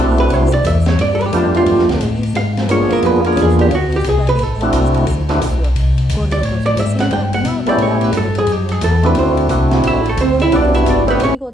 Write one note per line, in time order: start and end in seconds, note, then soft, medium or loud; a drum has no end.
0.00 0.29 B1 medium
0.00 0.48 A3 medium
0.00 0.48 C4 medium
0.00 0.49 D4 medium
0.00 0.49 E4 medium
0.00 0.49 F#4 medium
0.00 0.19 A4 medium
0.18 0.33 B4 medium
0.18 ride medium
0.29 0.63 C2 medium
0.29 ride medium
0.34 0.53 C5 medium
0.52 0.65 D5 loud
0.52 ride medium
0.64 0.97 E2 medium
0.64 0.88 E5 loud
0.64 hi-hat pedal medium
0.64 ride medium
0.86 0.99 C#5 medium
0.86 snare medium
0.86 ride soft
0.98 1.31 G2 medium
0.98 1.11 D5 medium
0.98 ride medium
1.15 1.23 B4 medium
1.21 ride medium
1.26 1.35 G4 medium
1.32 1.66 F2 medium
1.32 1.84 A3 medium
1.32 1.85 B3 medium
1.32 1.85 D4 medium
1.32 1.85 F4 medium
1.32 1.85 G4 medium
1.32 hi-hat pedal medium
1.32 ride medium
1.37 1.56 D4 medium
1.54 1.88 F4 medium
1.54 ride soft
1.66 1.77 G2 medium
1.66 ride medium
1.78 1.90 F2 medium
1.78 snare soft
1.89 2.00 D2 medium
1.89 snare soft
1.89 ride medium
2.00 2.34 A2 medium
2.00 hi-hat pedal medium
2.00 ride medium
2.23 ride medium
2.34 2.68 G#2 medium
2.34 2.67 F5 medium
2.34 ride medium
2.57 snare soft
2.57 ride medium
2.68 2.89 G2 loud
2.68 3.21 A#3 medium
2.68 3.21 B3 medium
2.68 3.21 D4 medium
2.68 3.21 F4 medium
2.68 3.22 G#4 medium
2.68 2.92 C#5 medium
2.68 hi-hat pedal medium
2.68 ride medium
2.90 2.98 G2 soft
2.90 3.03 A#4 loud
2.90 ride soft
3.02 3.36 F2 medium
3.02 3.26 B4 loud
3.02 ride medium
3.24 3.69 A#3 medium
3.24 3.69 B3 medium
3.24 3.69 D4 medium
3.24 3.69 F4 medium
3.24 3.70 G#4 medium
3.24 3.38 A#4 medium
3.24 ride medium
3.35 3.69 E2 medium
3.35 hi-hat pedal medium
3.35 ride medium
3.42 3.61 G#4 medium
3.59 3.72 G4 medium
3.59 ride soft
3.69 4.03 D2 medium
3.69 ride medium
3.75 3.94 F#4 medium
3.92 ride soft
3.96 4.06 G4 medium
4.04 4.38 C2 medium
4.04 hi-hat pedal medium
4.04 ride medium
4.09 4.28 G#4 medium
4.27 4.43 B4 loud
4.27 ride medium
4.38 4.72 A1 medium
4.38 ride medium
4.43 5.43 A4 medium
4.61 5.05 A3 medium
4.61 5.05 C4 medium
4.61 5.05 D4 medium
4.61 5.06 E4 medium
4.61 5.06 F#4 medium
4.61 ride medium
4.72 5.06 C2 medium
4.72 hi-hat pedal medium
4.72 ride medium
4.94 ride medium
5.07 5.40 D2 medium
5.07 ride medium
5.29 5.40 A3 medium
5.29 5.40 C4 medium
5.29 5.40 D4 medium
5.29 5.41 E4 medium
5.29 5.41 F#4 medium
5.29 snare soft
5.29 ride soft
5.41 5.75 B1 medium
5.41 hi-hat pedal medium
5.41 ride medium
5.64 ride medium
5.76 6.09 C2 medium
5.76 ride medium
5.98 ride medium
6.09 6.42 D2 medium
6.09 hi-hat pedal medium
6.09 ride medium
6.31 6.45 D5 loud
6.31 ride medium
6.42 6.76 A2 medium
6.42 6.66 C#5 medium
6.42 ride medium
6.66 6.77 D5 medium
6.66 ride medium
6.77 7.10 G#2 medium
6.77 7.00 E5 medium
6.77 hi-hat pedal medium
6.77 ride medium
6.99 7.12 F#5 loud
6.99 snare soft
6.99 ride medium
7.11 7.44 G2 medium
7.11 7.33 G5 loud
7.11 ride medium
7.33 7.48 F#5 medium
7.33 ride medium
7.44 7.78 B2 loud
7.44 7.68 E5 medium
7.44 hi-hat pedal medium
7.44 ride medium
7.66 8.11 A3 medium
7.66 8.11 B3 medium
7.66 8.11 C#4 medium
7.66 8.11 E4 medium
7.66 8.12 G4 medium
7.66 7.80 D5 loud
7.66 ride medium
7.78 8.12 A2 medium
7.78 ride medium
7.82 8.04 C#5 medium
8.01 8.14 B4 medium
8.01 ride medium
8.13 8.46 G2 medium
8.13 hi-hat pedal medium
8.13 ride medium
8.17 8.37 A4 medium
8.35 8.52 G#4 medium
8.35 ride medium
8.47 8.80 F#2 medium
8.47 ride medium
8.52 8.72 G4 medium
8.69 8.82 G#4 loud
8.69 ride medium
8.81 9.15 E2 loud
8.81 9.04 A4 medium
8.81 hi-hat pedal medium
8.81 ride medium
9.03 9.47 A3 medium
9.03 9.47 C4 medium
9.03 9.48 D4 medium
9.03 9.48 E4 medium
9.03 9.48 F#4 medium
9.03 9.17 B4 loud
9.03 ride medium
9.15 9.49 D2 medium
9.15 9.31 C5 medium
9.15 ride medium
9.37 ride medium
9.49 9.82 C2 loud
9.49 10.01 A3 medium
9.49 10.01 C4 medium
9.49 10.02 D4 medium
9.49 10.02 E4 medium
9.49 10.02 F#4 medium
9.49 hi-hat pedal medium
9.49 ride medium
9.71 snare medium
9.71 ride medium
9.82 10.16 A1 medium
9.82 ride medium
9.87 10.07 E4 medium
9.87 10.07 E5 medium
10.05 10.19 A3 medium
10.05 10.19 A4 medium
10.05 ride medium
10.17 10.51 D2 loud
10.17 10.41 C5 medium
10.17 hi-hat pedal medium
10.17 ride medium
10.22 10.41 C4 medium
10.40 10.53 E4 medium
10.40 10.53 E5 loud
10.40 ride medium
10.51 10.85 B1 medium
10.51 11.04 G3 medium
10.51 11.04 B3 medium
10.51 11.04 D4 medium
10.51 11.04 E4 medium
10.51 11.04 F#4 medium
10.51 ride medium
10.56 10.76 D4 medium
10.56 10.74 D5 medium
10.74 10.87 E4 medium
10.74 10.86 E5 loud
10.74 ride medium
10.86 11.19 G1 loud
10.86 11.09 D4 medium
10.86 11.09 D5 medium
10.86 hi-hat pedal medium
10.86 ride medium
11.07 11.35 A3 medium
11.07 11.35 B3 medium
11.07 11.35 C#4 medium
11.07 11.35 E4 medium
11.07 11.35 G4 loud
11.07 11.21 B4 loud
11.07 ride medium
11.11 11.21 B3 medium
11.20 11.35 A1 medium
11.20 11.35 C#5 loud
11.20 ride medium
11.24 11.35 C#4 medium